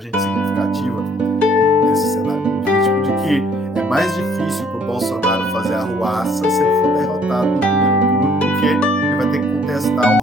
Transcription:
0.13 2.61 G2 soft
0.13 1.37 B4 soft
0.35 0.55 B3 soft
0.56 0.75 B3 soft
0.56 0.75 D4 soft
0.77 1.12 D3 soft
0.98 1.18 B3 soft
1.19 1.58 B3 soft
1.19 1.58 D4 soft
1.42 2.62 A4 soft
1.61 1.95 D3 soft
1.82 2.01 B3 soft
1.82 2.01 D4 soft
2.03 2.36 B3 soft
2.25 2.57 D3 soft
2.44 2.63 B3 soft
2.44 2.64 D4 soft
2.65 5.19 G2 soft
2.65 3.94 G4 soft
2.86 3.07 C4 soft
3.08 3.28 C4 soft
3.08 3.29 E4 soft
3.30 3.67 G3 soft
3.52 3.74 C4 soft
3.76 4.16 C4 soft
3.76 4.16 E4 soft
3.97 5.19 C5 medium
4.19 4.53 G3 soft
4.39 4.58 C4 soft
4.39 4.59 E4 soft
4.59 4.94 C4 soft
4.81 5.14 G3 soft
5.01 5.20 C4 soft
5.01 5.21 E4 soft
5.22 7.58 F#2 medium
5.22 6.41 B4 medium
5.44 5.64 C4 soft
5.65 5.83 C4 soft
5.65 5.83 D4 soft
5.85 6.17 F#3 soft
6.04 6.23 C4 soft
6.24 6.60 C4 soft
6.24 6.60 D4 soft
6.44 7.58 A4 soft
6.64 6.96 F#3 soft
6.84 7.02 C4 soft
6.84 7.02 D4 soft
7.04 7.35 C4 soft
7.22 7.54 F#3 soft
7.42 7.60 C4 soft
7.42 7.61 D4 soft
7.61 9.99 G2 medium
7.61 8.38 G4 medium
7.81 8.00 B3 soft
8.01 8.20 B3 soft
8.01 8.20 D4 soft
8.22 8.55 D3 soft
8.41 8.61 B3 soft
8.41 8.79 B4 medium
8.62 8.99 B3 soft
8.62 8.99 D4 soft
8.82 9.99 D5 medium
9.02 9.34 D3 soft
9.23 9.41 B3 soft
9.23 9.41 D4 soft
9.42 9.75 B3 soft
9.63 9.95 D3 soft
9.83 10.02 B3 soft
9.83 10.02 D4 soft
10.03 10.20 A2 medium
10.03 10.20 F#5 medium

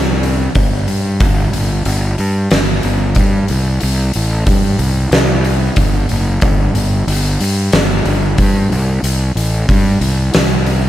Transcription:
0.00 0.47 C2 medium
0.23 open hi-hat soft
0.55 0.84 G1 medium
0.55 kick medium
0.55 open hi-hat medium
0.87 1.22 G2 medium
0.87 open hi-hat medium
1.20 1.49 G1 medium
1.20 kick loud
1.20 open hi-hat medium
1.53 1.82 G1 medium
1.53 open hi-hat medium
1.85 2.14 G1 medium
1.85 open hi-hat medium
2.18 2.47 G2 medium
2.18 open hi-hat soft
2.51 2.80 G1 medium
2.51 snare loud
2.51 open hi-hat medium
2.83 3.12 G1 medium
2.83 open hi-hat soft
3.15 3.45 G2 medium
3.15 kick medium
3.15 open hi-hat medium
3.48 3.78 C2 medium
3.48 open hi-hat medium
3.80 4.11 C2 medium
3.80 open hi-hat medium
4.13 4.44 A1 medium
4.13 open hi-hat medium
4.47 4.75 G2 medium
4.47 kick medium
4.47 open hi-hat medium
4.79 5.08 C2 medium
4.79 open hi-hat soft
5.11 5.68 C2 medium
5.11 snare loud
5.11 open hi-hat medium
5.44 open hi-hat soft
5.76 6.06 G1 medium
5.76 kick medium
5.76 open hi-hat medium
6.09 6.39 F#1 medium
6.09 open hi-hat medium
6.41 6.71 G1 medium
6.41 kick loud
6.41 open hi-hat medium
6.74 7.03 G1 medium
6.74 open hi-hat medium
7.07 7.36 G1 medium
7.07 open hi-hat medium
7.40 7.69 G2 medium
7.40 open hi-hat medium
7.72 8.02 G1 medium
7.72 snare loud
7.72 open hi-hat medium
8.05 8.34 G1 medium
8.05 open hi-hat soft
8.38 8.71 G2 medium
8.38 kick medium
8.38 open hi-hat medium
8.70 8.99 C2 medium
8.70 open hi-hat soft
9.03 9.31 C2 medium
9.03 open hi-hat medium
9.35 9.64 A1 medium
9.35 open hi-hat medium
9.69 9.97 G2 medium
9.69 kick medium
9.69 open hi-hat medium
10.01 10.30 C2 medium
10.01 open hi-hat medium
10.34 10.89 C2 medium
10.34 snare loud
10.34 open hi-hat medium
10.66 open hi-hat soft

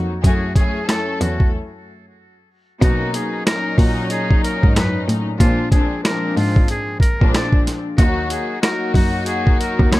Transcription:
0.00 0.16 F2 medium
0.00 0.12 F#3 loud
0.00 0.12 A#3 medium
0.00 0.12 D#4 medium
0.00 0.12 F#4 loud
0.23 0.54 F#2 medium
0.23 0.48 F#2 loud
0.23 0.54 A3 medium
0.23 0.54 C#4 medium
0.23 0.54 E4 medium
0.23 0.54 F#4 medium
0.23 0.54 G#4 loud
0.23 kick loud
0.23 closed hi-hat medium
0.56 0.83 F#2 medium
0.56 0.83 A3 medium
0.56 0.83 C#4 medium
0.56 0.84 E4 medium
0.56 0.85 G#4 medium
0.56 0.87 G#4 loud
0.56 kick loud
0.56 closed hi-hat medium
0.84 1.51 F#2 medium
0.84 1.51 A3 loud
0.84 1.51 C#4 medium
0.84 1.51 E4 medium
0.84 1.51 A4 loud
0.89 1.18 A4 medium
0.89 cross-stick medium
0.89 snare loud
0.89 closed hi-hat medium
1.21 1.52 E2 loud
1.21 1.50 F#4 medium
1.21 closed hi-hat medium
1.40 kick medium
2.82 3.42 B2 loud
2.82 3.06 B2 loud
2.82 3.43 F#3 medium
2.82 3.43 A#3 loud
2.82 3.43 C#4 medium
2.82 3.43 D#4 loud
2.82 3.11 F#4 medium
2.82 kick loud
2.82 closed hi-hat loud
3.14 3.43 G#4 medium
3.14 closed hi-hat medium
3.46 5.29 A#2 loud
3.46 5.29 F#3 medium
3.46 5.30 C#4 loud
3.46 3.75 A#4 loud
3.46 cross-stick medium
3.46 snare loud
3.46 closed hi-hat medium
3.50 5.30 D#4 loud
3.78 4.59 A#2 loud
3.78 4.08 F#4 medium
3.78 kick medium
3.78 open hi-hat medium
4.10 4.39 G#4 medium
4.10 closed hi-hat medium
4.31 kick medium
4.43 4.72 A#4 medium
4.43 closed hi-hat medium
4.63 4.73 G#2 medium
4.63 kick loud
4.76 5.00 F#2 medium
4.76 5.05 B4 medium
4.76 cross-stick medium
4.76 snare loud
4.76 closed hi-hat loud
5.08 5.32 A2 medium
5.08 closed hi-hat medium
5.39 5.70 A#2 loud
5.39 5.64 A#2 loud
5.39 5.70 F3 medium
5.39 5.70 G#3 medium
5.39 5.70 C4 medium
5.39 5.71 D4 loud
5.39 5.69 F4 loud
5.39 kick loud
5.39 closed hi-hat loud
5.71 6.02 A#2 loud
5.71 6.02 F3 medium
5.71 6.02 G#3 medium
5.71 6.03 C4 medium
5.71 6.03 D4 loud
5.71 6.01 G#4 medium
5.71 kick loud
5.71 closed hi-hat medium
6.04 6.96 A#2 loud
6.04 6.96 F3 medium
6.04 6.96 G#3 medium
6.04 6.96 C4 medium
6.04 6.97 D4 loud
6.04 6.33 A#4 medium
6.04 cross-stick medium
6.04 snare loud
6.04 closed hi-hat medium
6.37 7.17 G#2 loud
6.37 6.66 F4 medium
6.37 open hi-hat medium
6.56 kick loud
6.68 6.99 G#4 medium
6.68 closed hi-hat medium
7.00 7.30 A#4 medium
7.00 kick medium
7.00 closed hi-hat medium
7.21 7.79 A#2 loud
7.21 7.31 A#2 medium
7.21 7.79 F3 medium
7.21 7.79 G#3 medium
7.21 7.80 C4 medium
7.21 7.80 D4 loud
7.21 kick medium
7.34 7.63 D5 medium
7.34 cross-stick medium
7.34 snare loud
7.34 closed hi-hat loud
7.53 kick medium
7.67 snare soft
7.67 closed hi-hat medium
7.98 8.23 D#2 loud
7.98 8.59 F#3 loud
7.98 8.59 A#3 loud
7.98 8.59 D#4 loud
7.98 8.27 F#4 loud
7.98 8.59 F#4 loud
7.98 kick loud
7.98 closed hi-hat loud
8.30 8.60 G#4 medium
8.30 closed hi-hat medium
8.62 9.99 F#3 loud
8.62 9.99 A#3 medium
8.62 9.99 D#4 loud
8.62 9.99 F#4 loud
8.62 8.91 A#4 medium
8.62 cross-stick medium
8.62 snare loud
8.62 closed hi-hat medium
8.94 9.75 F#2 medium
8.94 9.24 F#4 medium
8.94 kick medium
8.94 open hi-hat medium
9.26 9.56 G#4 medium
9.26 closed hi-hat medium
9.47 kick medium
9.59 9.88 A#4 medium
9.59 closed hi-hat medium
9.79 9.89 D#2 loud
9.79 kick medium
9.92 9.99 D#2 loud
9.92 9.99 C#5 medium
9.92 cross-stick medium
9.92 snare loud
9.92 closed hi-hat loud

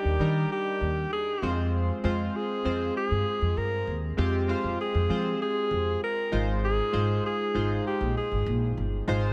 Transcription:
0.00 0.19 G3 medium
0.00 0.20 D4 medium
0.00 0.20 D#4 medium
0.00 0.51 G4 medium
0.00 0.21 A#4 medium
0.00 0.13 D5 medium
0.04 0.16 D#2 medium
0.19 0.43 D#3 medium
0.19 1.29 G3 medium
0.19 1.29 D4 medium
0.19 1.29 D#4 medium
0.19 1.30 A#4 medium
0.52 1.08 G4 medium
0.81 1.04 D#2 medium
1.13 1.55 G#4 medium
1.42 1.88 F2 medium
1.42 1.97 G#3 medium
1.42 1.97 C4 medium
1.42 1.97 F4 medium
1.42 1.97 C5 medium
2.04 2.27 F2 medium
2.04 2.58 G#3 medium
2.04 2.58 C4 medium
2.04 2.59 F4 medium
2.04 2.38 F4 medium
2.04 2.59 C5 medium
2.36 2.96 G#4 medium
2.64 2.88 F2 medium
2.64 3.74 G#3 medium
2.64 3.74 C4 medium
2.64 3.74 F4 medium
2.64 3.74 C5 medium
2.97 3.59 G#4 medium
3.11 3.22 G2 medium
3.41 3.53 F2 medium
3.57 3.80 G2 medium
3.57 4.03 A#4 medium
3.87 4.10 D#2 medium
4.17 4.52 F2 loud
4.17 4.45 G#3 medium
4.17 4.45 C4 medium
4.17 4.45 F4 medium
4.17 4.46 G4 medium
4.48 5.03 G#3 medium
4.48 5.03 C4 medium
4.48 5.03 F4 medium
4.48 4.78 F4 medium
4.48 5.03 C5 medium
4.64 4.75 F2 medium
4.81 5.37 G#4 medium
4.94 5.06 F2 medium
5.09 5.33 F3 medium
5.09 6.19 G#3 medium
5.09 6.19 C4 medium
5.09 6.19 F4 medium
5.09 6.19 C5 medium
5.42 5.98 G#4 loud
5.71 5.94 F2 medium
6.03 6.45 A#4 medium
6.32 6.78 G#1 loud
6.32 6.87 G#3 medium
6.32 6.87 D#4 medium
6.32 6.87 F4 medium
6.32 6.87 C5 medium
6.65 7.21 G#4 loud
6.92 7.16 G#1 medium
6.92 7.48 G#3 medium
6.92 7.48 D#4 medium
6.92 7.48 F4 medium
6.92 7.48 C5 medium
7.26 7.82 G#4 medium
7.54 7.77 G#1 medium
7.54 8.64 G#3 medium
7.54 8.64 D#4 medium
7.54 8.64 F4 medium
7.54 8.64 C5 medium
7.87 8.15 G4 medium
8.01 8.12 A#1 medium
8.17 8.74 G#4 medium
8.31 8.43 G#1 medium
8.46 8.69 A#1 medium
8.77 9.00 G1 medium
9.07 9.32 G#1 loud
9.07 9.32 G#3 medium
9.07 9.32 D#4 medium
9.07 9.32 F4 medium
9.07 9.32 C5 loud

